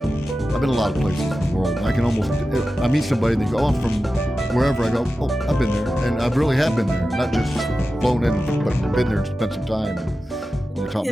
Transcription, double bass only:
X:1
M:4/4
L:1/16
Q:"Swing 16ths" 1/4=132
K:G
V:1 name="Double bass" clef=bass
D,,3 A,,,3 D,,2 D,,2 D,3 A,,,2 A,,, | G,,,3 D,,3 G,,,4 G,,3 D,,2 B,,, | E,,,3 B,,,3 E,,,4 E,,3 B,,,2 B,,, | A,,,3 E,,3 A,,,4 A,,3 E,,2 E,, |
D,,3 A,,,3 D,,4 D,2 B,,,2 A,,,2 | G,,,4- G,,, D,, D,,6 G,,,4 |]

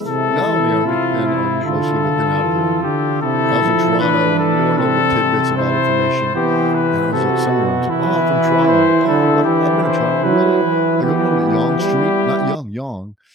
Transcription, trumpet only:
X:1
M:4/4
L:1/8
Q:1/4=76
K:Am
V:1 name="Trumpet"
A2 F E A3 G | A2 B A A2 c2 | G B A z B2 c A | G c B2 G G3 |]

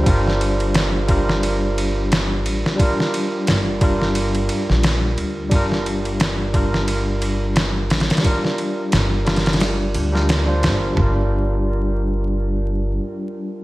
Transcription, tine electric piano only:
X:1
M:4/4
L:1/16
Q:"Swing 16ths" 1/4=88
K:Gm
V:1 name="Tine electric piano"
[G,DFB]6 [G,DFB] z8 z | [G,DFB]6 [G,DFB] z8 z | [G,DFB]6 [G,DFB] z8 z | [G,DFB]6 [G,DFB] z4 [G,DFB]2 [G,DFc]3 |
[G,DFB]16 |]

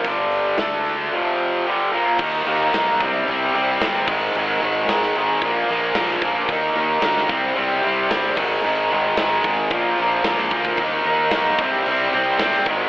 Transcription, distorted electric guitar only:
X:1
M:4/4
L:1/8
Q:1/4=112
K:Cm
V:1 name="Distorted electric guitar" clef=bass
[G,,D,G,]2 [D,=A,D]2 [F,,C,F,]2 [G,,D,G,] [B,,F,B,] | [E,B,E] [E,B,E] [E,B,E] [C,G,C] [C,G,C] [C,G,C] [C,G,C] [A,,E,A,] | [A,,E,A,] [A,,E,A,] [A,,E,A,] [A,,E,A,] [B,,F,B,] [B,,F,B,] [B,,F,B,] [B,,F,B,] | [E,B,E] [E,B,E] [E,B,E] [C,G,C] [C,G,C] [C,G,C] [C,G,C] [A,,E,A,] |
[A,,E,A,] [A,,E,A,] [A,,E,A,] [A,,E,A,] [B,,F,B,] [B,,F,B,] [B,,F,B,] [B,,F,B,] | [E,B,E] [E,B,E] [E,B,E] [C,G,C] [C,G,C] [C,G,C] [C,G,C] [A,,E,A,] |]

